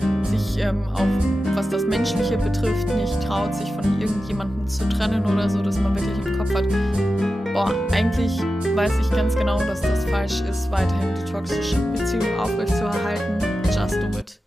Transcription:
Already playing: C#3
0.00 D#2 G3 C4 D#4, shaker
0.24 G#1 G#2, shaker
0.47 G#1, shaker
0.96 G3 B3 C4 D#4, shaker
1.18 D#2 D#3, shaker
1.23 C4
1.44 G3 C4 D#4, shaker
1.72 G4
1.91 G#1 F3 B3 D4, shaker
1.95 A#4
2.14 G1 G2, shaker
2.19 B4
2.39 G1 D4, shaker
2.64 F4, shaker
2.87 F3 B3 D4 B4, shaker
3.10 D2 D3, shaker
3.35 F3 B3 D4, shaker
3.59 shaker
3.82 G1 G3 A#3 D#4, shaker
4.06 C2 C3, shaker
4.30 C2, shaker
4.79 G3 A#3 D#4, shaker
5.02 G2, shaker
5.27 G3 A#3 D#4, shaker
5.74 C2 G3 A#3 E4, shaker
5.97 C2 C3, shaker
6.02 E4
6.22 C2, shaker
6.26 F4
6.46 shaker
6.50 G4
6.70 G3 A#3 E4 G#4, shaker
6.93 G2, shaker
6.98 G4
7.18 G3 A#3 E4, shaker
7.22 G#4
7.46 A#4
7.66 E2 A3 C4 E4 B4, shaker
7.89 F2 F3, shaker
7.93 A4
8.13 F2 C4, shaker
8.37 A3 C4 E4
8.42 E4
8.61 G4, shaker
8.85 C2 C3, shaker
8.90 A4
9.10 A3 C4 E4 B4, shaker
9.36 C5
9.57 F2 C#5, shaker
9.81 C2 C3 A#3 D#4 F#4 D#5, shaker
10.05 C2 A#4, shaker
10.29 A#3 D#4 F#4
10.53 shaker
10.76 F2 F3 C4 D#4 A4, shaker
11.00 C4 D#4 A4, shaker
11.48 C2 C#4 D#4 G#4 C5, shaker
11.72 A#1 A#3 C#4, kick, closed hi-hat, shaker
11.96 A#1 F4, closed hi-hat, shaker
12.20 C#4 G#4 A#4 C5, cross-stick, closed hi-hat
12.45 G4, kick, closed hi-hat, shaker
12.68 F2 F3 G#4, kick, closed hi-hat, shaker
12.92 C#4 G#4 A#4 C5, closed hi-hat, shaker
13.16 cross-stick, closed hi-hat
13.20 C#5
13.40 A#1 F#3 C4 D#4 D5, kick, closed hi-hat, shaker
13.64 G#1 G#2, kick, cross-stick, closed hi-hat, shaker
13.68 D#5
13.89 G#1 G#4, closed hi-hat, shaker
14.13 closed hi-hat

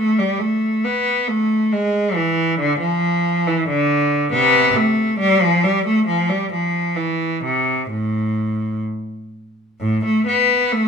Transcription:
Already playing: A3
0.19 G3
0.39 A3
0.85 B3
1.28 A3
1.72 G#3
2.15 E3
2.60 D3
2.79 F3
3.47 E3
3.69 D3
4.32 C3 B3
4.76 A3
5.19 G3
5.41 F3
5.63 G3
5.86 A3
6.07 F3
6.29 G3
6.52 F3
6.96 E3
7.44 C3
7.91 A2
9.80 A2
10.05 A3
10.27 B3
10.73 A3

